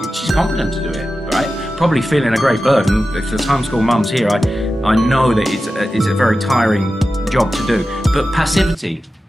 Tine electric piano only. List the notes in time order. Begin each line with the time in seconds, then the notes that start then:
Already playing: G3 D4 E4 A4 B4
0.26 E3 E4
0.30 F#4 G4
0.34 D5
3.90 E3 E4 F#4 G4
3.94 D5
4.41 A3 E4 G4 B4
4.45 C#5
5.94 G3 D4
5.98 E4 A4
6.03 A#4
6.09 B4
8.53 E3 E4
8.57 F#4 G4
8.61 D5